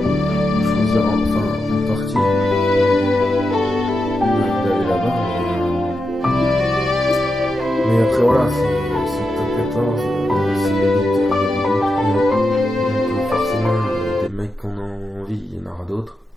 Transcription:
<<
  \new Staff \with { instrumentName = "Violin section" } { \time 3/4 \key g \major \tempo 4 = 88 d''2~ d''8 r8 | b'2 a'4 | g'4 f'4. r8 | d''2 c''4 |
b'4 a'4. r8 | b'4. d''8 b'16 g'16 a'16 b'16 | c''4. d''8 c''4 | }
  \new Staff \with { instrumentName = "Vibraphone" } { \time 3/4 \key g \major d'16 d''16 a'16 d'16 r8 d'16 fis'16 r16 d'16 a'16 r16 | g'16 r8 b'16 g'16 g''16 b'16 g''16 g'16 r8 b'16 | f'16 r8 a'16 f'16 f''16 a'16 f''16 f'16 r8 a'16 | c'16 r8 e'16 c'16 c''16 e'16 c''16 c'16 r8 e'16 |
d'16 r8 fis'16 d'16 b'16 fis'16 b'16 d'16 r8 fis'16 | g'16 r8 b'16 g'16 g''16 b'16 g''16 g'16 r8. | f'16 r8 a'16 f'16 f''16 a'16 f''16 f'16 r8 a'16 | }
  \new Staff \with { instrumentName = "Grand piano" } { \time 3/4 \key g \major << { r2. | b''2 a''4 | g''4 f''4. r8 | d'''2 c'''4 |
b''4 a''4. r8 | b''4. d'''8 b''16 g''16 a''16 b''16 | c'''4. d'''8 c'''4 | } \\ { \tuplet 3/2 { d,8 a8 a,8 a8 d'8 a8 a,8 a8 d'8 } | g,16 b16 g'16 d'8 b16 g'16 d'8 b16 g'16 d'16 | a,16 c'16 c''16 f'8 c'8 f'8 c'16 c''16 f'16 | c,16 e'16 c''16 g'8 e'16 c''16 g'8 e'16 c''16 g'16 |
d,16 d'16 b'16 fis'8 d'16 b'16 fis'8 d'16 b'16 fis'16 | g,16 d'16 b'16 g'8 d'16 b'16 g'8 d'16 b'16 g'16 | a,16 c'16 a'16 f'8 c'16 a'16 f'8 c'16 a'16 f'16 | } >> }
  \new Staff \with { instrumentName = "Ambient pad" } { \time 3/4 \key g \major << { <a d''>2. | <b d''>2. | <c' c''>2.~ | <c' c''>2. |
<d' b'>2.~ | <d' b'>2. | <c' a'>2. | } \\ { e'2. | d'2. | f2. | e'2. |
fis'2. | g'2. | f'2. | } >> }
  \new Staff \with { instrumentName = "Cello" } { \time 3/4 \key g \major fis2 r4 | d'8 e'8 d'8 e'8 fis'8 e'8 | d'4 c'8 e'8 d'8 c'8 | e'8 fis'8 g'4 e'4 |
d'8 fis'8 e'4 d'8 fis'8 | g'8 e'8 d'8 b8 d'4 | c'2 f'4 | }
>>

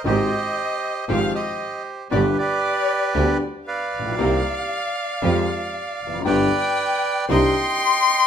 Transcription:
<<
  \new Staff \with { instrumentName = "Violin" } { \time 4/4 \key c \minor \tempo 4 = 116 ees''2 f''8 ees''4 r8 | d''8 d''2 r8 f''4~ | f''1 | g''2 c'''2 | }
  \new Staff \with { instrumentName = "Bandoneon" } { \time 4/4 \key c \minor << { ees''2 f''8 ees''4 r8 | d''8 d''2 r8 f''4~ | f''1 | g''2 c'''2 | } \\ { <g' c''>2 c''8 <g' c''>4. | <g' b'>8 <g' b'>2 r8 <b' d''>4~ | <b' d''>1 | <b' d''>2 <ees'' g''>2 | } >> }
  \new Staff \with { instrumentName = "String section" } { \time 4/4 \key c \minor <aes c' g'>8 r4. <aes f' g'>8 r4. | <b d' g'>8 r4. <b d' g'>8 r4. | <c' ees' bes'>8 r4. <aes f' g'>8 r4. | <b d' g'>8 r4. <c' d' ees'>8 r4. | }
  \new Staff \with { instrumentName = "Upright piano" } { \clef bass \time 4/4 \key c \minor <aes,, aes, ees aes c' g'>8 r4. <aes,, aes, f aes c' g'>8 r4. | <g,, g, d g b g'>8 r4. <d, d g b g'>8 r4 r32 a,,32 bes,,32 b,,32 | <c, c ees bes c' g'>8 r4. <f, f aes c' g'>8 r4 r32 e,32 f,32 fis,32 | <g,, g, d g b g'>8 r4. <c, c ees c' d' g'>8 r4. | }
  \new Staff \with { instrumentName = "Double bass" } { \clef bass \time 4/4 \key c \minor aes,,8 r4. aes,,8 r4. | g,,8 r4. d,8 r4 bes,,8 | c,8 r4. f,8 r4 f,,8 | g,,8 r4. c,8 r4. | }
>>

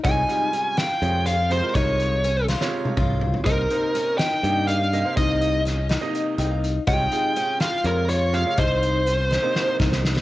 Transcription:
<<
  \new Staff \with { instrumentName = "Lead electric guitar" } { \time 7/8 \key c \phrygian \tempo 4 = 123 aes''4. g''4 f''8 c''8 | des''4. r2 | bes'4. g''4 f''4 | ees''4 r2 r8 |
g''4. f''8 bes'8 des''8 f''8 | c''2~ c''8 r4 | }
  \new Staff \with { instrumentName = "Grand piano" } { \time 7/8 \key c \phrygian r2. r8 | r2 r8 des''4 | r2. r8 | r2 r8 g''16 f''8. |
r2. r8 | r2. r8 | }
  \new Staff \with { instrumentName = "Grand piano" } { \time 7/8 \key c \phrygian <c aes f' des''>16 r16 <c g aes f'>4 r8 <c aes f' des''>8. r16 <c aes f' c''>16 <c aes f' bes'>16~ | <c aes f' bes'>4~ <c aes f' bes'>16 r8 <c aes f' des''>4~ <c aes f' des''>16 r8 | <c bes ees' c''>16 r16 <c bes ees' c''>4 r8 <c bes ees' g'>8. r16 <c bes ees' ees''>16 <c bes ees' c''>16~ | <c bes ees' c''>4~ <c bes ees' c''>16 r8 <c bes ees' ees''>4~ <c bes ees' ees''>16 r8 |
<c aes f' des''>16 r16 <c aes f' aes'>4 r8 <c aes f' des''>8. r16 <c aes f' des''>16 <c aes f' des''>16 | r4. r16 <c bes ees' c''>4~ <c bes ees' c''>16 r8 | }
  \new Staff \with { instrumentName = "Twelve-string acoustic guitar" } { \time 7/8 \key c \phrygian ees'4 des'8 f'4 f'4 | ees'4 des'8 f'4 f'4 | ees'4 des'8 ees'4 ees'4 | ees'4 des'8 ees'4 ees'4 |
ees'4 des'8 f'4 f'4 | ees'4 des'8 ees'4 ees'4 | }
  \new Staff \with { instrumentName = "Picked electric bass" } { \clef bass \time 7/8 \key c \phrygian c,8 r4. f,4. | c,2 r8 c,4 | c,8 r4. g,4. | c,2 r8 c,4 |
c,8 r4. f,4. | c,2 r8 c,4 | }
  \new DrumStaff \with { instrumentName = "Drums" } \drummode { \time 7/8 <hh bd>8 hh8 hh8 <hh sn>8 hh8 hh8 hh8 | <hh bd>8 hh8 hh8 sn16 sn8 tommh16 <bd toml>8 tomfh16 tomfh16 | <hh bd>8 hh8 hh8 <hh sn>8 hh8 hh8 hh8 | <hh bd>8 hh8 <hh sn>8 <hh sn>8 hh8 hh8 hh8 |
<hh bd>8 hh8 hh8 <hh sn>8 hh8 hh8 hh8 | <hh bd>8 hh8 hh8 sn8 sn8 <bd sn>16 sn16 sn16 sn16 | }
>>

